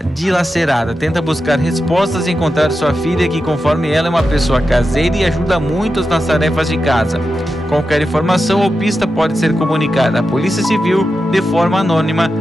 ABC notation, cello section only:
X:1
M:4/4
L:1/8
Q:1/4=116
K:Edor
V:1 name="Cello section" clef=bass
E,, E,, E,, E,, E,, E,, E,, E,, | E,, E,, E,, E,, E,, E,, E,, E,, | E,,8- | E,,8 |
A,,8- | A,,8 |]